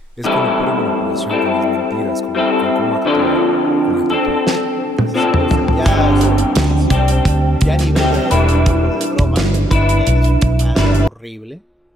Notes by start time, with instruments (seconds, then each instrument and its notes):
0.24 clean electric guitar A2 E3 G3 C4 E4 A4
1.30 clean electric guitar G3 C4 E4 A4
2.35 clean electric guitar G3 C4 E4 A4
3.05 clean electric guitar D3 F3 C4 D4 A4
4.10 clean electric guitar C4 D4 A4
4.47 snare
4.98 high tom
5.14 clean electric guitar F3 C4 D4 A4
5.34 mid tom
5.51 floor tom
5.68 floor tom
5.85 fingered electric bass G1, clean electric guitar G2 D3 G3 C4 D4 G4, kick, closed hi-hat
6.21 closed hi-hat
6.38 closed hi-hat
6.55 fingered electric bass D2, snare, closed hi-hat
6.90 fingered electric bass C2, clean electric guitar G3 C4 D4 G4, kick, closed hi-hat
7.08 closed hi-hat
7.25 fingered electric bass D2, kick, closed hi-hat
7.61 fingered electric bass D2, kick, closed hi-hat
7.79 snare, closed hi-hat
7.95 clean electric guitar G3 C4 D4 G4, snare, closed hi-hat
8.14 closed hi-hat
8.31 fingered electric bass E1, clean electric guitar G3 D4 E4 B4, closed hi-hat
8.36 clean electric guitar E3
8.49 closed hi-hat
8.66 kick, closed hi-hat
9.01 closed hi-hat
9.18 fingered electric bass E1, kick, closed hi-hat
9.36 fingered electric bass G1, snare, closed hi-hat
9.54 closed hi-hat
9.71 fingered electric bass G1, clean electric guitar D4 E4 B4, kick, closed hi-hat
9.89 closed hi-hat
10.07 fingered electric bass B1, closed hi-hat
10.24 closed hi-hat
10.41 fingered electric bass B1, kick, closed hi-hat
10.59 closed hi-hat
10.75 fingered electric bass G1, clean electric guitar G3 D4 E4 B4, snare, closed hi-hat
10.94 closed hi-hat